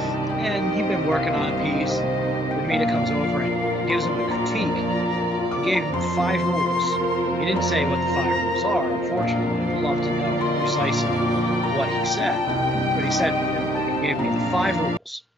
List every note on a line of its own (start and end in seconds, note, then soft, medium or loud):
0.00 1.06 C2 medium
0.00 0.19 G2 soft
0.00 1.09 C3 medium
0.00 2.67 C3 medium
0.00 2.72 D#3 medium
0.00 1.36 G3 soft
0.00 2.71 C4 soft
0.00 0.82 C4 soft
0.00 0.46 D#4 soft
0.00 2.68 G4 medium
0.00 0.29 D5 medium
0.00 2.68 D#5 medium
0.00 0.25 A5 medium
0.00 0.31 A5 medium
0.29 0.74 G4 soft
0.29 1.11 D#5 medium
0.29 1.11 G5 medium
0.29 1.06 G5 medium
0.57 2.16 D#4 soft
0.57 1.00 D#4 soft
0.83 1.26 C4 soft
0.83 1.62 C4 soft
1.09 2.66 C2 soft
1.09 2.75 C3 soft
1.09 2.71 C5 medium
1.09 1.90 F5 medium
1.09 1.87 F5 medium
1.36 1.79 G2 soft
1.36 2.74 G3 soft
1.63 2.42 C4 soft
1.63 2.07 D#4 soft
1.89 2.74 G4 soft
1.89 2.34 G4 soft
1.89 2.47 D#5 medium
1.89 2.53 D#5 medium
2.17 2.74 D#4 soft
2.17 2.60 D#4 soft
2.43 2.74 C4 soft
2.43 2.71 C4 soft
2.51 2.70 G5 medium
2.51 2.73 G5 medium
2.69 4.27 A#1 medium
2.69 5.89 A#2 medium
2.69 4.29 A#2 medium
2.69 5.89 F3 medium
2.69 5.89 F4 medium
2.69 5.89 A#4 medium
2.69 3.49 D5 medium
2.69 5.90 D5 medium
2.69 3.87 F5 medium
2.69 3.93 F5 medium
2.96 3.40 F2 soft
2.96 4.56 F3 soft
3.23 4.02 D4 soft
3.23 3.66 F4 soft
3.49 5.11 A#4 soft
3.49 3.93 A#4 soft
3.49 3.91 A#4 medium
3.76 5.38 F4 soft
3.76 4.21 F4 soft
3.89 4.32 C5 medium
3.89 4.28 C6 medium
3.89 4.34 C6 medium
4.03 4.47 D4 soft
4.03 4.83 D4 soft
4.28 5.88 A#1 soft
4.28 5.96 A#2 soft
4.28 4.70 D5 medium
4.28 5.48 A#5 medium
4.33 5.52 A#5 medium
4.55 5.00 F2 soft
4.55 8.48 F3 soft
4.71 5.91 D5 medium
4.84 5.64 D4 soft
4.84 5.28 F4 soft
5.12 5.55 A#4 soft
5.12 6.72 A#4 medium
5.39 5.83 F4 soft
5.39 6.99 F4 soft
5.51 5.71 D6 medium
5.51 5.75 D6 medium
5.65 5.93 D4 soft
5.65 5.97 D4 soft
5.74 5.93 A#5 medium
5.92 7.50 F2 medium
5.92 9.13 F2 medium
5.92 7.53 F2 medium
5.92 9.14 F3 medium
5.92 9.14 F4 medium
5.92 9.13 A#4 medium
5.92 6.73 C5 medium
5.92 9.13 C5 medium
5.92 7.51 C6 medium
5.92 7.25 C6 medium
6.19 6.63 C3 soft
6.19 7.80 C3 soft
6.46 7.26 C4 soft
6.46 6.89 F4 soft
6.72 7.54 A#4 medium
6.72 7.16 A#4 medium
6.72 8.35 A#4 medium
7.00 8.62 F4 soft
7.00 7.44 F4 soft
7.27 8.07 C4 soft
7.27 7.71 C4 soft
7.53 9.12 F2 soft
7.53 9.20 F2 medium
7.53 7.95 D5 medium
7.53 8.73 A#5 medium
7.80 8.24 C3 soft
7.80 9.20 C3 soft
7.96 9.18 C5 medium
8.07 8.90 C4 medium
8.07 8.51 F4 soft
8.35 8.79 A#4 soft
8.35 9.99 A#4 medium
8.62 9.06 F4 medium
8.62 10.27 F4 soft
8.76 9.14 D#5 medium
8.76 9.19 D#5 medium
8.90 9.17 C4 soft
8.90 9.21 C4 soft
9.15 10.78 A#1 medium
9.15 12.42 A#2 medium
9.15 10.81 A#2 medium
9.15 12.43 F3 medium
9.15 12.43 F4 medium
9.15 12.43 A#4 medium
9.15 9.59 A#4 medium
9.15 12.43 D5 medium
9.15 10.37 F5 medium
9.15 10.42 F5 medium
9.45 9.89 F2 soft
9.45 11.08 F3 soft
9.59 9.99 C5 medium
9.72 12.50 D3 medium
9.72 10.17 F4 medium
9.98 10.44 A#4 soft
9.98 11.63 A#4 medium
9.98 10.40 D5 medium
10.27 10.70 F4 soft
10.27 11.90 F4 soft
10.40 10.81 D#5 medium
10.40 10.79 C6 medium
10.40 10.82 C6 medium
10.55 10.98 D4 soft
10.55 11.35 D4 soft
10.81 12.42 A#1 soft
10.81 12.50 A#2 medium
10.81 11.23 F5 medium
10.81 11.63 D6 medium
10.81 11.60 D6 medium
11.07 11.51 F2 soft
11.07 12.50 F3 soft
11.22 14.19 G5 medium
11.35 11.79 F4 soft
11.62 12.07 A#4 soft
11.62 12.50 A#4 medium
11.62 12.05 A#5 medium
11.62 12.02 A#5 medium
11.91 12.35 F4 soft
11.91 12.50 F4 soft
12.04 12.25 G5 medium
12.19 12.47 D4 soft
12.19 12.50 D4 soft
12.26 12.48 A5 medium
12.26 12.47 A5 medium
12.46 14.15 C2 medium
12.46 14.15 C3 medium
12.46 14.23 C3 medium
12.46 14.15 D#3 medium
12.46 14.15 C4 medium
12.46 14.15 G4 medium
12.46 14.15 D#5 medium
12.46 13.78 G5 medium
12.46 13.72 G5 medium
12.75 13.20 G2 soft
12.75 14.22 G3 soft
13.04 13.88 C4 soft
13.04 13.49 D#4 soft
13.32 14.22 D#5 soft
13.32 13.78 D#5 soft
13.59 14.07 D#4 soft
13.59 14.22 D#4 soft
13.75 14.16 A5 medium
13.75 14.21 A5 medium
13.88 14.18 C4 soft
13.88 14.22 C4 soft
14.18 14.97 A#1 medium
14.18 14.97 A#2 medium
14.18 14.97 F3 medium
14.18 14.97 D4 medium
14.18 14.97 D5 medium
14.18 14.97 F5 medium
14.18 14.97 A#5 medium
14.47 14.94 F2 soft
14.47 14.97 F3 soft
14.77 14.97 A#3 soft
14.77 14.97 F4 soft